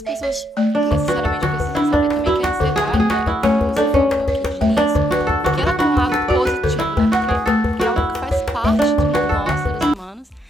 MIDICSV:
0, 0, Header, 1, 4, 480
1, 0, Start_track
1, 0, Tempo, 336323
1, 1309, Time_signature, 12, 3, 24, 8
1, 14181, End_track
2, 0, Start_track
2, 0, Title_t, "Kora"
2, 0, Program_c, 0, 46
2, 1066, Note_on_c, 0, 62, 73
2, 1543, Note_on_c, 0, 66, 78
2, 1781, Note_on_c, 0, 69, 74
2, 2032, Note_off_c, 0, 66, 0
2, 2038, Note_on_c, 0, 66, 76
2, 2496, Note_on_c, 0, 64, 82
2, 2743, Note_off_c, 0, 62, 0
2, 2749, Note_on_c, 0, 62, 80
2, 3228, Note_off_c, 0, 64, 0
2, 3234, Note_on_c, 0, 64, 84
2, 3320, Note_off_c, 0, 64, 0
2, 3465, Note_off_c, 0, 66, 0
2, 3470, Note_on_c, 0, 66, 85
2, 3662, Note_off_c, 0, 69, 0
2, 3936, Note_on_c, 0, 68, 92
2, 4097, Note_off_c, 0, 68, 0
2, 4103, Note_on_c, 0, 68, 73
2, 4272, Note_off_c, 0, 68, 0
2, 4278, Note_on_c, 0, 68, 84
2, 4419, Note_off_c, 0, 66, 0
2, 4425, Note_on_c, 0, 66, 80
2, 4670, Note_on_c, 0, 64, 75
2, 4898, Note_on_c, 0, 61, 81
2, 4983, Note_off_c, 0, 62, 0
2, 5377, Note_on_c, 0, 62, 76
2, 5463, Note_off_c, 0, 61, 0
2, 5624, Note_on_c, 0, 61, 83
2, 5709, Note_off_c, 0, 62, 0
2, 6225, Note_off_c, 0, 68, 0
2, 6512, Note_off_c, 0, 66, 0
2, 6803, Note_on_c, 0, 62, 91
2, 6888, Note_off_c, 0, 61, 0
2, 6906, Note_off_c, 0, 64, 0
2, 7288, Note_on_c, 0, 66, 84
2, 7517, Note_on_c, 0, 69, 86
2, 7763, Note_off_c, 0, 66, 0
2, 7769, Note_on_c, 0, 66, 86
2, 7953, Note_off_c, 0, 66, 0
2, 7959, Note_on_c, 0, 66, 77
2, 8079, Note_off_c, 0, 66, 0
2, 8085, Note_on_c, 0, 66, 87
2, 8253, Note_off_c, 0, 66, 0
2, 8259, Note_on_c, 0, 66, 94
2, 8696, Note_on_c, 0, 71, 61
2, 8723, Note_off_c, 0, 69, 0
2, 8729, Note_on_c, 0, 69, 86
2, 8966, Note_on_c, 0, 74, 89
2, 9052, Note_off_c, 0, 74, 0
2, 9200, Note_off_c, 0, 62, 0
2, 9202, Note_off_c, 0, 71, 0
2, 9207, Note_on_c, 0, 71, 96
2, 9686, Note_on_c, 0, 64, 94
2, 10154, Note_off_c, 0, 66, 0
2, 10159, Note_on_c, 0, 66, 83
2, 10397, Note_on_c, 0, 68, 84
2, 10482, Note_off_c, 0, 69, 0
2, 10641, Note_on_c, 0, 69, 84
2, 10727, Note_off_c, 0, 68, 0
2, 10962, Note_off_c, 0, 71, 0
2, 11119, Note_off_c, 0, 66, 0
2, 11124, Note_on_c, 0, 66, 80
2, 11356, Note_off_c, 0, 64, 0
2, 11361, Note_on_c, 0, 64, 84
2, 12522, Note_off_c, 0, 69, 0
2, 12543, Note_on_c, 0, 62, 85
2, 13032, Note_off_c, 0, 66, 0
2, 13038, Note_on_c, 0, 66, 84
2, 13261, Note_on_c, 0, 69, 77
2, 13347, Note_off_c, 0, 69, 0
2, 13496, Note_off_c, 0, 66, 0
2, 13502, Note_on_c, 0, 66, 80
2, 13598, Note_off_c, 0, 64, 0
2, 13997, Note_on_c, 0, 64, 82
2, 14181, Note_off_c, 0, 62, 0
2, 14181, Note_off_c, 0, 64, 0
2, 14181, Note_off_c, 0, 66, 0
2, 14181, End_track
3, 0, Start_track
3, 0, Title_t, "Balafon"
3, 0, Program_c, 1, 12
3, 92, Note_on_c, 1, 76, 56
3, 330, Note_on_c, 1, 73, 70
3, 809, Note_on_c, 1, 74, 56
3, 812, Note_on_c, 1, 57, 69
3, 819, Note_off_c, 1, 73, 0
3, 822, Note_off_c, 1, 76, 0
3, 1297, Note_on_c, 1, 50, 76
3, 1302, Note_off_c, 1, 57, 0
3, 1542, Note_off_c, 1, 74, 0
3, 1544, Note_on_c, 1, 71, 58
3, 1786, Note_off_c, 1, 50, 0
3, 2026, Note_on_c, 1, 50, 75
3, 2270, Note_off_c, 1, 71, 0
3, 2502, Note_on_c, 1, 62, 65
3, 2511, Note_off_c, 1, 50, 0
3, 2990, Note_off_c, 1, 62, 0
3, 3225, Note_on_c, 1, 66, 74
3, 3712, Note_off_c, 1, 66, 0
3, 3713, Note_on_c, 1, 50, 75
3, 3715, Note_on_c, 1, 69, 61
3, 4192, Note_on_c, 1, 57, 78
3, 4196, Note_off_c, 1, 50, 0
3, 4433, Note_on_c, 1, 78, 60
3, 4438, Note_off_c, 1, 69, 0
3, 4676, Note_off_c, 1, 57, 0
3, 4908, Note_on_c, 1, 57, 75
3, 5157, Note_off_c, 1, 78, 0
3, 5387, Note_on_c, 1, 69, 72
3, 5394, Note_off_c, 1, 57, 0
3, 5873, Note_off_c, 1, 69, 0
3, 6110, Note_on_c, 1, 73, 75
3, 6579, Note_on_c, 1, 57, 75
3, 6582, Note_on_c, 1, 76, 63
3, 6595, Note_off_c, 1, 73, 0
3, 7064, Note_on_c, 1, 50, 78
3, 7069, Note_off_c, 1, 57, 0
3, 7310, Note_off_c, 1, 76, 0
3, 7313, Note_on_c, 1, 71, 61
3, 7551, Note_off_c, 1, 50, 0
3, 7793, Note_on_c, 1, 50, 77
3, 8035, Note_off_c, 1, 71, 0
3, 8271, Note_on_c, 1, 62, 71
3, 8275, Note_off_c, 1, 50, 0
3, 8753, Note_off_c, 1, 62, 0
3, 8988, Note_on_c, 1, 66, 79
3, 9469, Note_on_c, 1, 50, 73
3, 9469, Note_on_c, 1, 69, 64
3, 9471, Note_off_c, 1, 66, 0
3, 9950, Note_on_c, 1, 57, 82
3, 9951, Note_off_c, 1, 50, 0
3, 10191, Note_off_c, 1, 69, 0
3, 10194, Note_on_c, 1, 78, 63
3, 10431, Note_off_c, 1, 57, 0
3, 10676, Note_on_c, 1, 57, 74
3, 10912, Note_off_c, 1, 78, 0
3, 11151, Note_on_c, 1, 69, 68
3, 11153, Note_off_c, 1, 57, 0
3, 11630, Note_off_c, 1, 69, 0
3, 11866, Note_on_c, 1, 73, 74
3, 12341, Note_on_c, 1, 76, 62
3, 12343, Note_on_c, 1, 57, 72
3, 12346, Note_off_c, 1, 73, 0
3, 12824, Note_off_c, 1, 57, 0
3, 12826, Note_on_c, 1, 50, 77
3, 13054, Note_on_c, 1, 71, 58
3, 13062, Note_off_c, 1, 76, 0
3, 13304, Note_off_c, 1, 50, 0
3, 13529, Note_on_c, 1, 50, 70
3, 13777, Note_off_c, 1, 71, 0
3, 14008, Note_on_c, 1, 62, 72
3, 14014, Note_off_c, 1, 50, 0
3, 14181, Note_off_c, 1, 62, 0
3, 14181, End_track
4, 0, Start_track
4, 0, Title_t, "Djembe"
4, 1305, Note_on_c, 9, 62, 18
4, 1305, Note_on_c, 9, 63, 59
4, 1305, Note_on_c, 9, 64, 59
4, 1447, Note_off_c, 9, 62, 0
4, 1447, Note_off_c, 9, 63, 0
4, 1447, Note_off_c, 9, 64, 0
4, 1541, Note_on_c, 9, 62, 61
4, 1673, Note_on_c, 9, 63, 49
4, 1683, Note_off_c, 9, 62, 0
4, 1788, Note_on_c, 9, 62, 18
4, 1788, Note_on_c, 9, 64, 60
4, 1815, Note_off_c, 9, 63, 0
4, 1931, Note_off_c, 9, 62, 0
4, 1931, Note_off_c, 9, 64, 0
4, 2036, Note_on_c, 9, 62, 56
4, 2036, Note_on_c, 9, 63, 63
4, 2178, Note_off_c, 9, 62, 0
4, 2178, Note_off_c, 9, 63, 0
4, 2281, Note_on_c, 9, 64, 60
4, 2411, Note_on_c, 9, 63, 47
4, 2424, Note_off_c, 9, 64, 0
4, 2519, Note_on_c, 9, 62, 62
4, 2554, Note_off_c, 9, 63, 0
4, 2662, Note_off_c, 9, 62, 0
4, 2764, Note_on_c, 9, 62, 20
4, 2764, Note_on_c, 9, 63, 63
4, 2764, Note_on_c, 9, 64, 60
4, 2907, Note_off_c, 9, 62, 0
4, 2907, Note_off_c, 9, 63, 0
4, 2907, Note_off_c, 9, 64, 0
4, 3002, Note_on_c, 9, 62, 63
4, 3125, Note_on_c, 9, 63, 50
4, 3145, Note_off_c, 9, 62, 0
4, 3240, Note_on_c, 9, 64, 57
4, 3267, Note_off_c, 9, 63, 0
4, 3383, Note_off_c, 9, 64, 0
4, 3482, Note_on_c, 9, 62, 68
4, 3482, Note_on_c, 9, 63, 62
4, 3625, Note_off_c, 9, 62, 0
4, 3625, Note_off_c, 9, 63, 0
4, 3728, Note_on_c, 9, 62, 20
4, 3728, Note_on_c, 9, 64, 66
4, 3841, Note_off_c, 9, 62, 0
4, 3841, Note_on_c, 9, 62, 19
4, 3841, Note_on_c, 9, 63, 48
4, 3870, Note_off_c, 9, 64, 0
4, 3962, Note_off_c, 9, 62, 0
4, 3962, Note_on_c, 9, 62, 65
4, 3984, Note_off_c, 9, 63, 0
4, 4074, Note_off_c, 9, 62, 0
4, 4074, Note_on_c, 9, 62, 21
4, 4190, Note_off_c, 9, 62, 0
4, 4190, Note_on_c, 9, 62, 20
4, 4190, Note_on_c, 9, 63, 64
4, 4190, Note_on_c, 9, 64, 63
4, 4332, Note_off_c, 9, 62, 0
4, 4332, Note_off_c, 9, 63, 0
4, 4332, Note_off_c, 9, 64, 0
4, 4422, Note_on_c, 9, 62, 69
4, 4547, Note_on_c, 9, 63, 49
4, 4565, Note_off_c, 9, 62, 0
4, 4660, Note_on_c, 9, 62, 20
4, 4660, Note_on_c, 9, 64, 64
4, 4689, Note_off_c, 9, 63, 0
4, 4803, Note_off_c, 9, 62, 0
4, 4803, Note_off_c, 9, 64, 0
4, 4902, Note_on_c, 9, 62, 62
4, 4902, Note_on_c, 9, 63, 69
4, 5044, Note_off_c, 9, 62, 0
4, 5044, Note_off_c, 9, 63, 0
4, 5151, Note_on_c, 9, 64, 62
4, 5264, Note_on_c, 9, 63, 51
4, 5294, Note_off_c, 9, 64, 0
4, 5372, Note_on_c, 9, 62, 64
4, 5407, Note_off_c, 9, 63, 0
4, 5499, Note_off_c, 9, 62, 0
4, 5499, Note_on_c, 9, 62, 21
4, 5622, Note_off_c, 9, 62, 0
4, 5622, Note_on_c, 9, 62, 20
4, 5622, Note_on_c, 9, 63, 66
4, 5622, Note_on_c, 9, 64, 69
4, 5765, Note_off_c, 9, 62, 0
4, 5765, Note_off_c, 9, 63, 0
4, 5765, Note_off_c, 9, 64, 0
4, 5868, Note_on_c, 9, 62, 67
4, 5990, Note_on_c, 9, 63, 53
4, 6011, Note_off_c, 9, 62, 0
4, 6103, Note_on_c, 9, 64, 66
4, 6133, Note_off_c, 9, 63, 0
4, 6246, Note_off_c, 9, 64, 0
4, 6343, Note_on_c, 9, 62, 65
4, 6343, Note_on_c, 9, 63, 68
4, 6486, Note_off_c, 9, 62, 0
4, 6486, Note_off_c, 9, 63, 0
4, 6585, Note_on_c, 9, 62, 21
4, 6585, Note_on_c, 9, 64, 66
4, 6700, Note_off_c, 9, 62, 0
4, 6700, Note_on_c, 9, 62, 21
4, 6700, Note_on_c, 9, 63, 51
4, 6728, Note_off_c, 9, 64, 0
4, 6815, Note_off_c, 9, 62, 0
4, 6815, Note_on_c, 9, 62, 75
4, 6843, Note_off_c, 9, 63, 0
4, 6952, Note_off_c, 9, 62, 0
4, 6952, Note_on_c, 9, 62, 20
4, 7070, Note_off_c, 9, 62, 0
4, 7070, Note_on_c, 9, 62, 21
4, 7070, Note_on_c, 9, 63, 67
4, 7070, Note_on_c, 9, 64, 64
4, 7213, Note_off_c, 9, 62, 0
4, 7213, Note_off_c, 9, 63, 0
4, 7213, Note_off_c, 9, 64, 0
4, 7309, Note_on_c, 9, 62, 68
4, 7430, Note_on_c, 9, 63, 55
4, 7452, Note_off_c, 9, 62, 0
4, 7553, Note_on_c, 9, 62, 21
4, 7553, Note_on_c, 9, 64, 65
4, 7573, Note_off_c, 9, 63, 0
4, 7696, Note_off_c, 9, 62, 0
4, 7696, Note_off_c, 9, 64, 0
4, 7794, Note_on_c, 9, 62, 68
4, 7794, Note_on_c, 9, 63, 67
4, 7937, Note_off_c, 9, 62, 0
4, 7937, Note_off_c, 9, 63, 0
4, 8037, Note_on_c, 9, 64, 67
4, 8157, Note_on_c, 9, 63, 51
4, 8180, Note_off_c, 9, 64, 0
4, 8279, Note_on_c, 9, 62, 65
4, 8299, Note_off_c, 9, 63, 0
4, 8402, Note_off_c, 9, 62, 0
4, 8402, Note_on_c, 9, 62, 20
4, 8517, Note_off_c, 9, 62, 0
4, 8517, Note_on_c, 9, 62, 22
4, 8517, Note_on_c, 9, 63, 66
4, 8517, Note_on_c, 9, 64, 67
4, 8660, Note_off_c, 9, 62, 0
4, 8660, Note_off_c, 9, 63, 0
4, 8660, Note_off_c, 9, 64, 0
4, 8759, Note_on_c, 9, 62, 66
4, 8880, Note_on_c, 9, 63, 50
4, 8902, Note_off_c, 9, 62, 0
4, 8998, Note_on_c, 9, 64, 66
4, 9023, Note_off_c, 9, 63, 0
4, 9140, Note_off_c, 9, 64, 0
4, 9233, Note_on_c, 9, 62, 69
4, 9233, Note_on_c, 9, 63, 64
4, 9376, Note_off_c, 9, 62, 0
4, 9376, Note_off_c, 9, 63, 0
4, 9475, Note_on_c, 9, 62, 21
4, 9475, Note_on_c, 9, 64, 68
4, 9593, Note_off_c, 9, 62, 0
4, 9593, Note_on_c, 9, 62, 19
4, 9593, Note_on_c, 9, 63, 47
4, 9617, Note_off_c, 9, 64, 0
4, 9701, Note_off_c, 9, 62, 0
4, 9701, Note_on_c, 9, 62, 65
4, 9736, Note_off_c, 9, 63, 0
4, 9834, Note_off_c, 9, 62, 0
4, 9834, Note_on_c, 9, 62, 19
4, 9947, Note_off_c, 9, 62, 0
4, 9947, Note_on_c, 9, 62, 19
4, 9947, Note_on_c, 9, 63, 61
4, 9947, Note_on_c, 9, 64, 64
4, 10090, Note_off_c, 9, 62, 0
4, 10090, Note_off_c, 9, 63, 0
4, 10090, Note_off_c, 9, 64, 0
4, 10178, Note_on_c, 9, 62, 67
4, 10305, Note_on_c, 9, 63, 50
4, 10320, Note_off_c, 9, 62, 0
4, 10431, Note_on_c, 9, 64, 65
4, 10448, Note_off_c, 9, 63, 0
4, 10573, Note_off_c, 9, 64, 0
4, 10667, Note_on_c, 9, 62, 61
4, 10667, Note_on_c, 9, 63, 64
4, 10810, Note_off_c, 9, 62, 0
4, 10810, Note_off_c, 9, 63, 0
4, 10909, Note_on_c, 9, 64, 63
4, 11035, Note_on_c, 9, 63, 51
4, 11052, Note_off_c, 9, 64, 0
4, 11150, Note_on_c, 9, 62, 64
4, 11178, Note_off_c, 9, 63, 0
4, 11293, Note_off_c, 9, 62, 0
4, 11384, Note_on_c, 9, 62, 20
4, 11384, Note_on_c, 9, 63, 64
4, 11384, Note_on_c, 9, 64, 63
4, 11506, Note_off_c, 9, 62, 0
4, 11506, Note_on_c, 9, 62, 19
4, 11527, Note_off_c, 9, 63, 0
4, 11527, Note_off_c, 9, 64, 0
4, 11632, Note_off_c, 9, 62, 0
4, 11632, Note_on_c, 9, 62, 65
4, 11743, Note_off_c, 9, 62, 0
4, 11743, Note_on_c, 9, 62, 21
4, 11743, Note_on_c, 9, 63, 52
4, 11860, Note_off_c, 9, 62, 0
4, 11860, Note_on_c, 9, 62, 20
4, 11860, Note_on_c, 9, 64, 62
4, 11885, Note_off_c, 9, 63, 0
4, 12003, Note_off_c, 9, 62, 0
4, 12003, Note_off_c, 9, 64, 0
4, 12096, Note_on_c, 9, 62, 65
4, 12096, Note_on_c, 9, 63, 66
4, 12239, Note_off_c, 9, 62, 0
4, 12239, Note_off_c, 9, 63, 0
4, 12330, Note_on_c, 9, 62, 21
4, 12330, Note_on_c, 9, 64, 66
4, 12461, Note_off_c, 9, 62, 0
4, 12461, Note_on_c, 9, 62, 20
4, 12461, Note_on_c, 9, 63, 53
4, 12473, Note_off_c, 9, 64, 0
4, 12585, Note_off_c, 9, 62, 0
4, 12585, Note_on_c, 9, 62, 68
4, 12604, Note_off_c, 9, 63, 0
4, 12704, Note_off_c, 9, 62, 0
4, 12704, Note_on_c, 9, 62, 21
4, 12820, Note_off_c, 9, 62, 0
4, 12820, Note_on_c, 9, 62, 19
4, 12820, Note_on_c, 9, 63, 65
4, 12820, Note_on_c, 9, 64, 69
4, 12962, Note_off_c, 9, 62, 0
4, 12962, Note_off_c, 9, 63, 0
4, 12962, Note_off_c, 9, 64, 0
4, 13058, Note_on_c, 9, 62, 68
4, 13173, Note_on_c, 9, 63, 51
4, 13200, Note_off_c, 9, 62, 0
4, 13300, Note_on_c, 9, 62, 21
4, 13300, Note_on_c, 9, 64, 63
4, 13316, Note_off_c, 9, 63, 0
4, 13442, Note_off_c, 9, 62, 0
4, 13442, Note_off_c, 9, 64, 0
4, 13543, Note_on_c, 9, 62, 65
4, 13543, Note_on_c, 9, 63, 68
4, 13686, Note_off_c, 9, 62, 0
4, 13686, Note_off_c, 9, 63, 0
4, 13778, Note_on_c, 9, 64, 64
4, 13902, Note_on_c, 9, 63, 48
4, 13921, Note_off_c, 9, 64, 0
4, 14018, Note_on_c, 9, 62, 64
4, 14045, Note_off_c, 9, 63, 0
4, 14161, Note_off_c, 9, 62, 0
4, 14181, End_track
0, 0, End_of_file